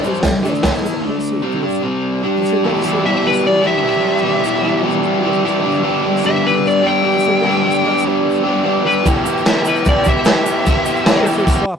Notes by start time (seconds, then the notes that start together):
0.04 C3 G3 C4, shaker
0.23 C3 G3, kick, snare, open hi-hat, shaker
0.43 D3 A3 D4, shaker
0.63 E3 B3 E4, kick, snare, open hi-hat, shaker
0.86 shaker
1.02 D3 A3 D4
1.42 C3 G3 C4
1.61 G3 D4 G4
1.82 C3 G3 C4
2.23 G3 D4 G4
2.63 E2 B2 E3 G3 E4 G4
2.84 E3 G3 E4 G4
3.04 E2 B2 E3 G3 E4 G4 E5
3.23 E3 G3 E4 G4 B4
3.46 D5
3.63 E3 G3 E4 G4
3.67 E5
3.83 E3 G3 E4 G4
4.22 E2 B2 E3 G3 E4 G4
4.43 E3 G3 E4 G4
4.62 E2 B2 E3 G3 E4 G4
4.84 E3 G3 E4 G4
5.24 E3 G3 E4 G4
5.43 E3 G3 E4 G4
5.63 G2 D3 G3 B3 D4 G4
5.82 G2 D3 G3 B3 D4 G4
6.02 G3 B3 D4 G4
6.23 G2 D3 G3 B3 D4 G4 E5
6.43 G3 B3 D4 G4 B4
6.67 D5
6.83 G3 B3 D4 G4
6.87 G5
7.02 G3 B3 D4 G4
7.43 G2 D3 G3 B3 D4 G4
7.63 G3 B3 D4 G4
7.83 G2 D3 G3 B3 D4 G4
8.03 G3 B3 D4 G4
8.43 G3 B3 D4 G4
8.64 G3 B3 D4 G4
8.86 B4
9.04 E3 B3 E4 G4, kick, crash, shaker
9.24 B3 E4 G4, shaker
9.38 shaker
9.45 E3 B3 E4 G4 E5, snare, crash, shaker
9.65 B3 E4 G4 B4, shaker
9.76 shaker
9.85 D5, kick, crash, shaker
10.04 E4 G4, kick, shaker
10.09 B3 E5
10.25 E3 B3 E4 G4, snare, crash, shaker
10.46 shaker
10.65 E3 B3 E4 G4, kick, crash, shaker
10.85 B3 E4 G4, shaker
10.96 shaker
11.06 E3 B3 E4 G4, snare, crash, shaker
11.25 B3 E4 G4, shaker
11.38 shaker
11.47 kick, crash, shaker